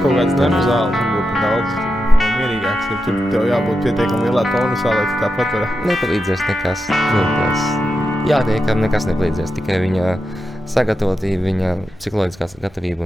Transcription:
0, 0, Header, 1, 2, 480
1, 0, Start_track
1, 0, Key_signature, 2, "major"
1, 0, Tempo, 837989
1, 773, Tempo, 865801
1, 1733, Time_signature, 4, 2, 24, 8
1, 1733, Tempo, 917431
1, 2693, Tempo, 991736
1, 3653, Tempo, 1038062
1, 6414, End_track
2, 0, Start_track
2, 0, Title_t, "Clean electric guitar"
2, 0, Program_c, 0, 27
2, 0, Note_on_c, 0, 42, 46
2, 59, Note_on_c, 0, 49, 44
2, 298, Note_on_c, 0, 54, 38
2, 534, Note_on_c, 0, 57, 40
2, 774, Note_on_c, 0, 61, 46
2, 1000, Note_off_c, 0, 57, 0
2, 1007, Note_on_c, 0, 57, 32
2, 1012, Note_off_c, 0, 42, 0
2, 1245, Note_on_c, 0, 66, 41
2, 1251, Note_off_c, 0, 49, 0
2, 1480, Note_off_c, 0, 61, 0
2, 1487, Note_on_c, 0, 61, 39
2, 1492, Note_off_c, 0, 54, 0
2, 1730, Note_on_c, 0, 43, 45
2, 1732, Note_off_c, 0, 57, 0
2, 1732, Note_off_c, 0, 61, 0
2, 1732, Note_off_c, 0, 66, 0
2, 1968, Note_on_c, 0, 50, 36
2, 2207, Note_on_c, 0, 55, 33
2, 2448, Note_on_c, 0, 59, 35
2, 2691, Note_on_c, 0, 62, 38
2, 2917, Note_off_c, 0, 59, 0
2, 2923, Note_on_c, 0, 59, 35
2, 2924, Note_off_c, 0, 43, 0
2, 3162, Note_off_c, 0, 50, 0
2, 3170, Note_on_c, 0, 67, 43
2, 3404, Note_off_c, 0, 62, 0
2, 3405, Note_off_c, 0, 55, 0
2, 3410, Note_on_c, 0, 62, 36
2, 3648, Note_on_c, 0, 38, 52
2, 3652, Note_off_c, 0, 59, 0
2, 3654, Note_on_c, 0, 45, 56
2, 3655, Note_off_c, 0, 62, 0
2, 3656, Note_off_c, 0, 67, 0
2, 3658, Note_on_c, 0, 50, 51
2, 3663, Note_on_c, 0, 57, 54
2, 3666, Note_on_c, 0, 66, 59
2, 5927, Note_off_c, 0, 38, 0
2, 5932, Note_off_c, 0, 45, 0
2, 5936, Note_off_c, 0, 50, 0
2, 5942, Note_off_c, 0, 57, 0
2, 5944, Note_off_c, 0, 66, 0
2, 6414, End_track
0, 0, End_of_file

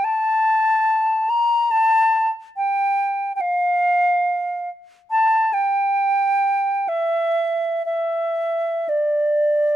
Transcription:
0, 0, Header, 1, 2, 480
1, 0, Start_track
1, 0, Tempo, 500000
1, 9369, End_track
2, 0, Start_track
2, 0, Title_t, "Flute"
2, 0, Program_c, 0, 73
2, 41, Note_on_c, 0, 81, 93
2, 1243, Note_on_c, 0, 82, 90
2, 1257, Note_off_c, 0, 81, 0
2, 1642, Note_on_c, 0, 81, 88
2, 1656, Note_off_c, 0, 82, 0
2, 2203, Note_off_c, 0, 81, 0
2, 2465, Note_on_c, 0, 79, 77
2, 3194, Note_off_c, 0, 79, 0
2, 3223, Note_on_c, 0, 79, 50
2, 3271, Note_on_c, 0, 77, 72
2, 3285, Note_off_c, 0, 79, 0
2, 4505, Note_off_c, 0, 77, 0
2, 4903, Note_on_c, 0, 81, 83
2, 5313, Note_on_c, 0, 79, 79
2, 5327, Note_off_c, 0, 81, 0
2, 6609, Note_on_c, 0, 76, 74
2, 6624, Note_off_c, 0, 79, 0
2, 7536, Note_off_c, 0, 76, 0
2, 7542, Note_on_c, 0, 76, 67
2, 8532, Note_on_c, 0, 74, 56
2, 8547, Note_off_c, 0, 76, 0
2, 9369, Note_off_c, 0, 74, 0
2, 9369, End_track
0, 0, End_of_file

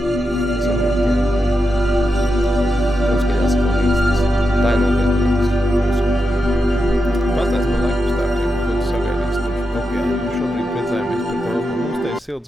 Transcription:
0, 0, Header, 1, 4, 480
1, 0, Start_track
1, 0, Tempo, 500000
1, 11699, End_track
2, 0, Start_track
2, 0, Title_t, "Synth texture"
2, 0, Program_c, 0, 99
2, 0, Note_on_c, 0, 89, 72
2, 10783, Note_on_c, 0, 84, 64
2, 10789, Note_off_c, 0, 89, 0
2, 11699, Note_off_c, 0, 84, 0
2, 11699, End_track
3, 0, Start_track
3, 0, Title_t, "Ambient pad"
3, 0, Program_c, 1, 92
3, 0, Note_on_c, 1, 59, 79
3, 0, Note_on_c, 1, 65, 62
3, 0, Note_on_c, 1, 67, 78
3, 0, Note_on_c, 1, 74, 81
3, 0, Note_on_c, 1, 79, 67
3, 6444, Note_on_c, 1, 81, 68
3, 6648, Note_off_c, 1, 79, 0
3, 10766, Note_off_c, 1, 59, 0
3, 10767, Note_on_c, 1, 57, 76
3, 10774, Note_off_c, 1, 65, 0
3, 11221, Note_on_c, 1, 64, 70
3, 11699, Note_off_c, 1, 57, 0
3, 11699, Note_off_c, 1, 64, 0
3, 11699, Note_off_c, 1, 67, 0
3, 11699, Note_off_c, 1, 74, 0
3, 11699, Note_off_c, 1, 81, 0
3, 11699, End_track
4, 0, Start_track
4, 0, Title_t, "Synth drone"
4, 0, Program_c, 2, 95
4, 0, Note_on_c, 2, 31, 85
4, 10732, Note_off_c, 2, 31, 0
4, 11699, End_track
0, 0, End_of_file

